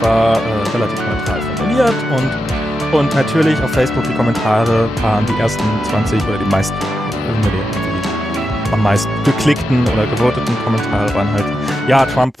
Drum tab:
HH |x-x-x-x-x-x-x-x-|x-x-x-x-x-x-x-x-|x-x-x-x-x-x-x-x-|x-x-x-x-x-x-x-x-|
SD |----o-------o---|----o-------o---|----o-------o---|----o-------o---|
BD |o------oo-------|o------oo-------|o------oo-------|o------oo-------|

HH |x-x-x-x-x-x-x-x-|
SD |----o-------o---|
BD |o------oo-------|